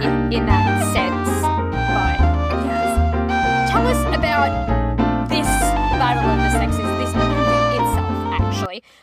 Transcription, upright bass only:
X:1
M:4/4
L:1/8
Q:1/4=194
K:Bb
V:1 name="Upright bass" clef=bass
C,,3 G,,3 F,,2- | F,,3 B,,,2 D,, E,,2- | E,,3 E,,3 C,,2- | C,,3 F,,2 _C,, B,,,2- |
B,,,3 G,,,3 C,,2- | C,,3 F,,3 B,,,2- | B,,,3 F,,3 G,,2 |]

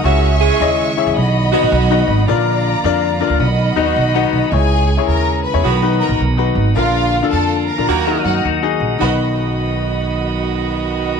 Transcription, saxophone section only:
X:1
M:4/4
L:1/16
Q:"Swing" 1/4=107
K:B
V:1 name="Saxophone section"
[F,F]2 [G,G]4 z4 [F,F]4 z2 | z16 | z8 [D,B,F]3 z4 z | z8 [D,A,F]3 z4 z |
[D,B,F]16 |]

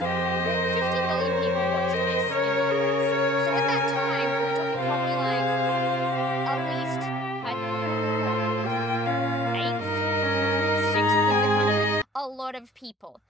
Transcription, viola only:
X:1
M:6/8
L:1/16
Q:3/8=51
K:Fm
V:1 name="Viola"
c12 | B2 A2 B8 | c8- c z3 | =A6 F6 |
B6 A6 |]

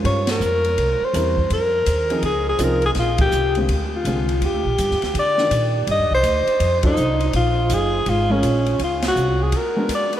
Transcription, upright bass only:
X:1
M:4/4
L:1/8
Q:"Swing" 1/4=165
K:Fphr
V:1 name="Upright bass" clef=bass
=G,,2 F,,2 C,, z =E,,2 | F,,2 E,,2 D,,2 C,,2 | B,,,2 C,,2 =D,,2 C,,2 | (3E,, =D,, B,,, (3=G,, E,, D,, =D,2 B,,2 |
(3=G,, E,, C,, =D,, z F,,2 C,,2 | B,,,2 G,,,2 A,,,2 B,,,2 | D,,2 C,,2 z4 |]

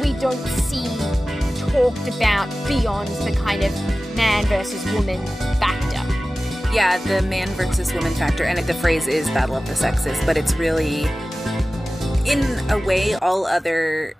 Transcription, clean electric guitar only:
X:1
M:4/4
L:1/16
Q:1/4=109
K:Ador
V:1 name="Clean electric guitar"
[DEGB]2 z [DEGB] z4 z [DEGB] z2 [DEGB] z3 | [DEGB]2 z [DEGB] z4 z [DEGd] z2 [DEGB] z3 | [DFGB]2 z [DFGB] z4 z [DFGB] z2 [DFGB] z3 | [DFGB]2 z [DFGB] z4 z [DFGB] z2 [DFGd] z3 |
[EGAc]2 z [EGAc] z4 z [EGAc] z2 [EGAc] z3 | [EGAc]2 z [EGAc] z4 z [EGAc] z2 [EGAc] z3 |]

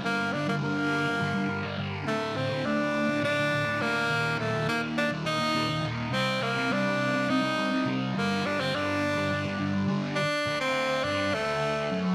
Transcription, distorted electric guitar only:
X:1
M:7/8
L:1/16
Q:1/4=104
K:none
V:1 name="Distorted electric guitar" clef=bass
[G,,D,G,]2 [G,,D,G,] [D,G,] [G,,D,G,]3 [D,G,] [G,,D,G,] [D,G,] [G,,D,G,] [D,G,] [G,,D,G,]2 | [D,,A,,D,]2 [D,,A,,D,] [A,,D,] [D,,A,,D,]3 [A,,D,] [D,,A,,D,] [A,,D,] [D,,A,,D,] [A,,D,] [D,,A,,D,]2 | [_E,,_B,,_E,]2 [E,,B,,E,] [B,,E,] [E,,B,,E,]3 [B,,E,] [E,,B,,E,] [B,,E,] [E,,B,,E,] [B,,E,] [E,,B,,E,]2 | [C,G,C]2 [C,G,C] [G,C] [C,G,C]3 [G,C] [C,G,C] [G,C] [C,G,C] [G,C] [C,G,C]2 |
[G,,D,G,]2 [G,,D,G,] [D,G,] [G,,D,G,]3 [D,G,] [G,,D,G,] [D,G,] [G,,D,G,] [D,G,] [G,,D,G,]2 | z2 D,,4 G,,2 D,,4 ^F,,2 |]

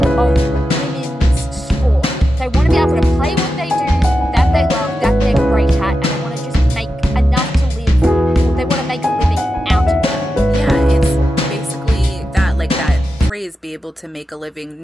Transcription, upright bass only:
X:1
M:4/4
L:1/16
Q:"Swing 16ths" 1/4=90
K:C#m
V:1 name="Upright bass" clef=bass
C,,4 z3 B,,, z2 C,,2 z3 B,,, | E,,4 z3 E,, z2 E,,2 z2 G,,,2 | C,,4 z3 B,,, z2 C,,2 z3 B,,, | E,,4 z3 E,, z2 E,,2 z2 G,,,2 |
C,,4 z3 B,,, z2 C,,2 z3 B,,, |]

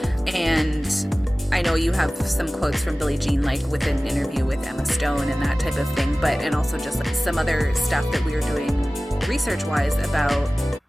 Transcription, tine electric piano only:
X:1
M:4/4
L:1/8
Q:"Swing 16ths" 1/4=111
K:G
V:1 name="Tine electric piano"
[G,B,D=FA]6- [G,B,DFA] [G,CDEB] | [G,CDEB]6 [G,CDEA]2 | [A,CEFc]6- [A,CEFc] [A,CEFB] | [A,B,DFB]6- [A,B,DFB] [A,B,DFB] |
[G,B,DA]6- [G,B,DA] [G,CDEB] |]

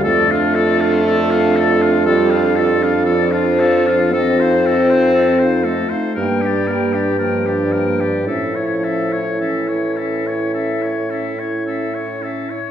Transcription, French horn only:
X:1
M:4/4
L:1/16
Q:1/4=58
K:Dm
V:1 name="French horn" clef=bass
A,8 G,3 z F,4 | C6 A,2 G,4 F,4 | F,4 E,8 z4 |]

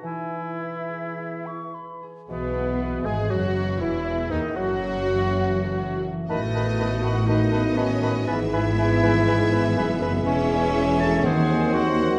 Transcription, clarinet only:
X:1
M:4/4
L:1/8
Q:1/4=121
K:E
V:1 name="Clarinet"
E6- E z | B,3 G F2 E2 | D F6 z | A,3 F D2 C2 |
B, E6 z | [K:C#m] C3 A G2 _G2 |]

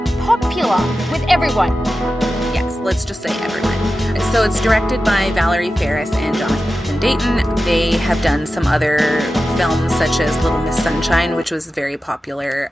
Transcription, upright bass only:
X:1
M:4/4
L:1/8
Q:1/4=84
K:F#dor
V:1 name="Upright bass" clef=bass
E,,, z E,,, E,,,4 z | F,,, z F,,, F,,,4 z | F,,, z F,,, F,,,4 z | E,,, z E,,, E,,,4 z |]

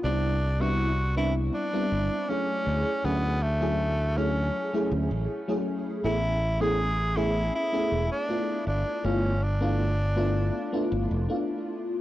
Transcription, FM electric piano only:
X:1
M:4/4
L:1/16
Q:1/4=80
K:Dlyd
V:1 name="FM electric piano"
[=G,B,=CDE]2 z [G,B,CDE]2 z [G,B,CDE]3 [G,B,CDE]3 [F,A,^CE^G]4 | [F,A,CEG]2 z [F,A,CEG]2 z [F,A,CEG]3 [F,A,CEG]3 z [F,A,CEG]3 | [A,B,CEG]2 z [A,B,CEG]2 z [A,B,CEG]3 [A,B,CEG]3 [A,B,DE=F]4 | [A,B,DE=F]2 z [A,B,DEF]2 z [A,B,DEF]3 [A,B,DEF]3 [A,B,DEF]4 |]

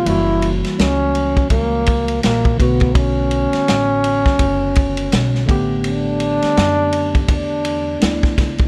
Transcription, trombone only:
X:1
M:4/4
L:1/8
Q:"Swing 16ths" 1/4=83
K:Amix
V:1 name="Trombone"
E z C2 ^A,2 A, B, | C6- C z | D4 D3 z |]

